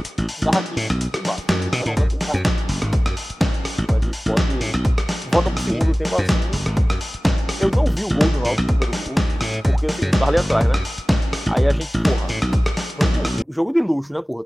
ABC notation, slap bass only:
X:1
M:4/4
L:1/16
Q:"Swing 16ths" 1/4=125
K:F#m
V:1 name="Slap bass" clef=bass
z A,,, z A,,, z2 A,, B,,, z4 F,, z B,, A,, | F,, z2 F,, z2 F,,, G,,, z F,, z2 G,,, z2 A,,, | z A,,, z A,,, z2 A,, B,,, z4 z B,,,2 B,, | F,, z2 F,, z2 F,,, G,,, z F,, z2 G,,, z2 A,,, |
z A,,, z A,,, z2 A,, B,,, z4 ^D,, z A,, z | F,, z2 F,, z2 F,,, G,,, z F,, z2 G,,, z2 A,,, | z A,,, z A,,, z2 A,, B,,, z4 z B,,,2 B,, |]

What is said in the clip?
não tava aqui, né? Bem básico. Se fosse fenômeno aqui, não tava aqui. Mas o esporte volta pro segundo tempo assim. Eu não vi o gol do Náutico, o primeiro gol, porque é o seguinte, tava ali atrás, né? Aí a gente, porra, vamos. Jogo de luxo, né, porra?